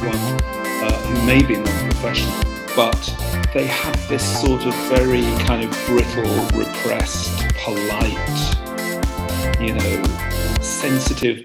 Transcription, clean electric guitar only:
0.01 G4 A4 C5 G5
0.27 muted clean electric guitar stroke
0.63 G4 A4 C5 E5
0.89 muted clean electric guitar stroke
1.29 G4 A4 C5 G5
1.65 G4 A4 C5 E5
2.05 G4 A4 C5 E5
2.31 muted clean electric guitar stroke
2.67 F4 A4 A#4 D5
2.93 muted clean electric guitar stroke
3.33 F4 A4 A#4 D5
3.69 F4 A4 A#4 D5
4.09 F4 A4 A#4 D5
4.34 muted clean electric guitar stroke
4.71 F4 A4 A#4 D5
4.96 muted clean electric guitar stroke
5.36 F4 A4 A#4 D5
5.73 F4 A4 A#4 D5
5.87 F5
5.98 A5
6.12 F4 A4 A#4 D5
6.24 G5
6.37 muted clean electric guitar stroke
6.74 F4 A4 C5 E5
7.00 muted clean electric guitar stroke
7.39 F4 A4 C5 E5
7.76 F4 A4 C5 E5
8.15 F4 A4 C5 E5
8.41 muted clean electric guitar stroke
8.77 F4 A4 C5 E5
9.03 muted clean electric guitar stroke
9.43 F4 A4 C5 E5
9.79 F4 A4 C5 F5
10.18 F4 A4 C5 E5
10.44 muted clean electric guitar stroke
10.81 F4 A4 C5 D5

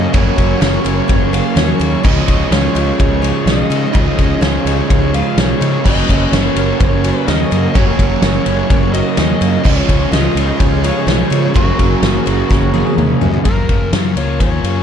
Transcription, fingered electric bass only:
0.14 F#1
0.38 F#1
0.62 F#1
0.85 F#1
1.10 F#1
1.56 D#2
1.80 D#2
2.05 C#2
2.28 C#2
2.51 C#2
2.75 C#2
3.00 C#2
3.46 B1
3.70 C#3
3.95 C#2
4.19 C#2
4.41 C#2
4.65 C#2
4.91 C#2
5.37 B1
5.61 C#3
5.85 F#1
6.09 F#1
6.32 F#1
6.55 F#1
6.80 F#1
7.28 D#2
7.52 F#2
7.76 F#1
7.99 F#1
8.22 F#1
8.46 F#1
8.70 F#1
9.17 D#2
9.41 F#2
9.65 C#2
9.89 C#2
10.11 C#2
10.35 C#2
10.60 C#2
11.07 B1
11.31 C#3
11.56 F#1
11.80 F#1
12.02 F#1
12.27 F#1
12.50 F#1
12.97 D#2
13.22 F#2
13.45 F#1
13.70 F#1
13.92 F#2
14.15 C#2
14.40 D#2
14.63 F#2

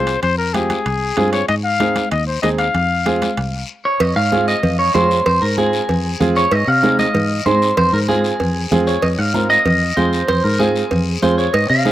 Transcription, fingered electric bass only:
Already playing: C2
0.23 F2
0.86 C2
1.17 G2
1.49 G#2
2.12 D#2
2.43 D#2
2.74 F2
3.37 C2
4.00 F2
4.16 G#2
4.63 F2
4.95 F2
5.26 F2
5.42 G#2
5.89 F2
6.21 F2
6.52 G#2
6.67 C3
7.15 G#2
7.46 G#2
7.77 F2
7.93 G#2
8.40 F2
8.72 F2
9.03 F2
9.18 G#2
9.65 F2
9.97 F2
10.29 F2
10.44 G#2
10.91 F2
11.23 F2
11.54 G#2
11.70 C3

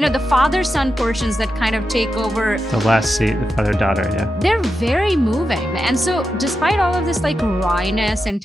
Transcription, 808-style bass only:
0.07 G#1
0.75 G#1
1.21 G#1
3.04 G#1
3.50 G#1
3.73 D#2
4.42 D#2
4.88 D#2
6.71 D#2
7.16 D#3
7.39 G#1
8.08 G#1

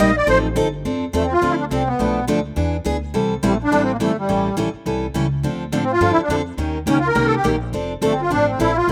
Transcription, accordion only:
0.00 D#5
0.17 D5
0.29 C5
1.14 A3
1.24 C4
1.33 F4
1.51 E4
1.61 D4
1.71 C4
1.87 B3
3.44 G3
3.53 A3
3.64 D4
3.83 C4
3.93 A#3
4.02 A3
4.19 G3
5.74 A3
5.84 C4
5.92 F4
6.12 E4
6.23 D4
6.89 C#4
6.99 F4
7.07 A#4
7.26 A4
7.36 G4
8.03 A3
8.11 C4
8.22 F4
8.31 D4
8.48 C4
8.60 E4
8.77 F4

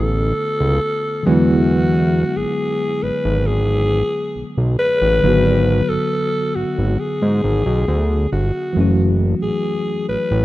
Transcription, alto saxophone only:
Already playing: A4
1.26 F#4
2.37 G#4
3.03 B4
3.47 G#4
4.79 B4
5.89 A4
6.56 F#4
7.00 G#4
8.32 F#4
9.43 G#4
10.09 B4

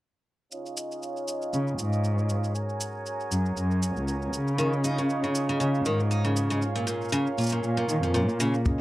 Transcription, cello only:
1.54 C#3
1.79 G#2
3.31 F#2
3.56 F#2
3.97 C#2
4.33 C#3
5.60 C#3
5.86 G#2
7.39 A#2
7.64 A#2
7.89 D#3
8.04 F2
8.29 A#2

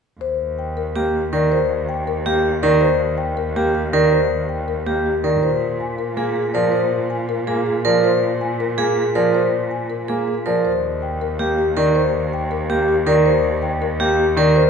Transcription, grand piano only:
0.96 A#3
1.33 D#3
2.26 A#3
2.63 D#3
3.56 A#3
3.93 D#3
4.86 A#3
5.24 D#3
6.17 A#3
6.55 F3
7.48 A#3
7.85 F3
8.78 A#3
9.16 F3
10.09 A#3
10.46 F3
11.39 A#3
11.77 D#3
12.69 A#3
13.07 D#3
14.00 A#3
14.37 D#3

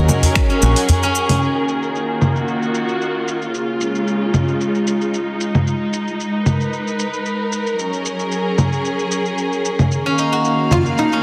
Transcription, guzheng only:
Already playing: C#4 D#4 F#4 A#4
0.50 C#4
0.63 F#4
0.77 F#4
1.03 C#4
10.06 C#4
10.19 D#4
10.33 F#4
11.13 C#4

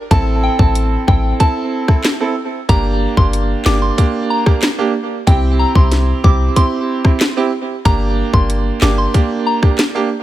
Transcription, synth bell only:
0.11 A5
0.43 G5
0.60 A5
1.08 G5
1.40 A5
2.69 A#5
3.17 C6
3.66 D6
3.82 C6
4.30 A#5
5.27 G5
5.59 A#5
5.76 C6
6.24 D6
6.56 C6
7.85 A#5
8.34 C6
8.82 D6
8.98 C6
9.47 A#5

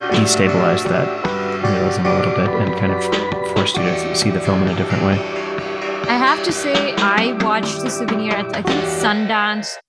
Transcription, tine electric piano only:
0.09 F#4 G4 D5
0.47 F#4 G4 D5
0.85 F#4 G4 D5
1.23 F#4 G4 B4
1.63 F#4 G4 D5
2.05 F#4 G4 D5
2.47 F#4 G4 D5
2.89 F#4 G4 D5
3.32 F#4 G4 D5
3.74 F#4 G4 D5
8.65 F#4 G4
8.69 D5

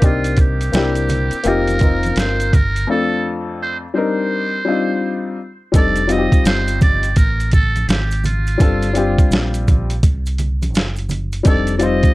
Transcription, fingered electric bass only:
0.02 C2
0.73 C2
1.45 F1
2.17 G1
5.74 F1
6.45 G1
7.17 A1
7.88 G#1
8.60 G1
9.31 A#1
10.03 C2
10.74 F#1
11.46 F1

